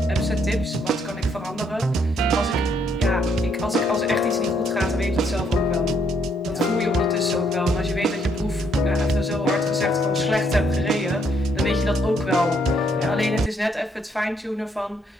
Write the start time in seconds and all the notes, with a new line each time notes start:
Already playing: D#2 E3 B3 D#4 C#5 D#5 E5
0.02 closed hi-hat
0.16 C2 D#3 A#3 D4, kick, closed hi-hat, low conga
0.37 closed hi-hat
0.52 closed hi-hat
0.73 C3, closed hi-hat, high conga
0.87 snare, closed hi-hat
1.08 closed hi-hat, high conga
1.22 kick, closed hi-hat, muted conga, low conga
1.45 closed hi-hat
1.58 closed hi-hat, muted conga, high conga
1.80 C3, closed hi-hat
1.94 D#2, closed hi-hat, muted conga, high conga
2.16 C2 A3 F4, closed hi-hat
2.30 A#3 G4, snare, closed hi-hat, high conga
2.51 C2 D4 A#4, closed hi-hat, high conga, low conga
2.65 F1, closed hi-hat, muted conga
2.88 closed hi-hat
3.01 A#1 A#3 F4 G#4, kick, closed hi-hat, muted conga, low conga
3.05 C5 C#5
3.23 snare, closed hi-hat
3.37 kick, closed hi-hat
3.59 C2, closed hi-hat, high conga
3.73 A#3 F4 G#4 C5, snare, muted conga
3.78 D#5
3.94 closed hi-hat, high conga
4.08 A#3 F4 G#4, closed hi-hat, muted conga, low conga
4.12 C5 C#5
4.30 closed hi-hat
4.44 closed hi-hat, muted conga, high conga
4.65 closed hi-hat
4.80 C2, kick, snare, closed hi-hat, high conga
5.02 closed hi-hat
5.16 snare, muted conga, high conga
5.37 closed hi-hat, high conga, low conga
5.51 F1 F3 F4 G4 G#4, kick, closed hi-hat, muted conga
5.56 D#5
5.73 closed hi-hat
5.87 closed hi-hat, muted conga, low conga
6.09 closed hi-hat
6.23 closed hi-hat
6.45 G#1, closed hi-hat, high conga
6.59 F3 F4 G4 G#4, snare, muted conga
6.64 F5
6.80 closed hi-hat, high conga
6.94 F3 F4 G4, kick, closed hi-hat, low conga
6.98 G#4 D#5
7.16 closed hi-hat
7.30 closed hi-hat, muted conga, high conga
7.52 closed hi-hat
7.66 G#1, kick, snare, closed hi-hat, muted conga, high conga
7.88 closed hi-hat
8.02 snare, high conga
8.23 kick, closed hi-hat, high conga, low conga
8.37 G#1, closed hi-hat
8.59 closed hi-hat
8.74 C#2 C#3 C#4 D#4 B4, kick, closed hi-hat, muted conga, low conga
8.78 D#5
8.83 E4
8.95 snare, closed hi-hat
9.10 kick, closed hi-hat
9.31 D#2, closed hi-hat, high conga
9.45 C#3 C#4 E4 B4, snare
9.49 D#5
9.66 closed hi-hat, high conga
9.80 C#3 C#4 D#4 B4, closed hi-hat, low conga
9.84 F#5
9.89 E4
10.02 closed hi-hat
10.16 closed hi-hat, high conga
10.37 closed hi-hat
10.52 D#2, kick, closed hi-hat, muted conga, high conga
10.74 closed hi-hat
10.87 snare, muted conga, high conga
11.08 closed hi-hat, high conga, low conga
11.23 C#2, closed hi-hat, muted conga
11.45 closed hi-hat
11.59 C2 C3 C4 D#4 A#4, kick, closed hi-hat, muted conga, low conga
11.63 C5
11.70 D5
11.80 closed hi-hat
11.95 closed hi-hat
12.16 D2, closed hi-hat, high conga
12.30 C3 C4 D#4 A#4, snare, muted conga
12.35 F5
12.52 closed hi-hat, high conga
12.65 C3 C4 D#4, kick, closed hi-hat, low conga
12.70 A#4 C#5
12.78 D5
12.88 closed hi-hat
13.01 closed hi-hat, muted conga, high conga
13.23 closed hi-hat
13.37 D2, kick, snare, closed hi-hat, muted conga, high conga